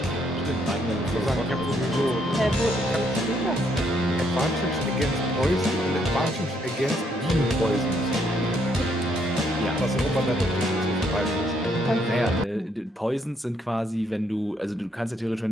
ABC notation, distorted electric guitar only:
X:1
M:4/4
L:1/8
Q:"Swing" 1/4=96
K:F
V:1 name="Distorted electric guitar" clef=bass
[F,,C,F,]3 [F,,C,F,]3 [F,,C,F,]2 | [C,G,C]2 [B,,F,B,] [C,G,] [F,CF]2 [_E,B,_E] [C,G,] | [C,G,C] [^F,^C^F]2 [B,=FB] z3 [B,FB] | [C,G,C]2 [B,,F,B,] [C,G,] [F,CF]2 [_E,B,_E] [C,G,] |
[C,G,C] [^F,^C^F]2 [_E,B,_E]2 [B,=FB]2 [=C,G,=C] |]